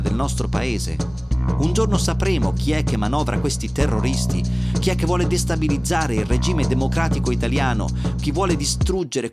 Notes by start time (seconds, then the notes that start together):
Already playing: B1
0.06 low conga, shaker
0.24 shaker
0.38 shaker
0.54 low conga, shaker
0.69 shaker
0.86 shaker
0.99 low conga, shaker
1.17 shaker
1.31 B1, shaker
1.48 low conga, shaker
1.63 shaker
1.80 shaker
1.94 low conga, shaker
2.12 shaker
2.25 shaker
2.42 low conga, shaker
2.57 shaker
2.74 shaker
2.87 low conga, shaker
3.05 shaker
3.19 shaker
3.36 low conga, shaker
3.51 shaker
3.68 shaker
3.80 B1, low conga, shaker
3.99 shaker
4.13 shaker
4.30 low conga, shaker
4.45 shaker
4.62 shaker
4.75 low conga, shaker
4.93 shaker
5.07 shaker
5.23 low conga, shaker
5.38 shaker
5.55 shaker
5.69 low conga, shaker
5.87 shaker
6.01 shaker
6.17 low conga, shaker
6.31 B1, shaker
6.49 shaker
6.62 low conga, shaker
6.80 shaker
6.94 shaker
7.11 low conga, shaker
7.25 shaker
7.43 shaker
7.56 low conga, shaker
7.74 shaker
7.88 shaker
8.04 low conga, shaker
8.19 shaker
8.36 shaker
8.49 low conga, shaker
8.67 shaker
8.81 kick, shaker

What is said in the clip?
del nostro paese. Un giorno sapremo chi è che manovra questi terroristi, chi è che vuole destabilizzare il regime democratico italiano, chi vuole distruggere